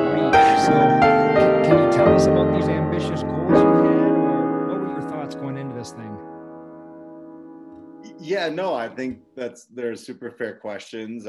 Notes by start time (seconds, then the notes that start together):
Already playing: C#3 E3 B3 E4 G#4 C#5 E5 F#5
0.33 A#4 G5
0.66 C3 D#3 A#3
1.02 A4 F5
1.36 G4 D#5
1.71 F4 D5
1.99 D5
2.05 F2 D#3 A3 G4 D#5
3.49 E3 B3 C#4
3.53 D#4 G#4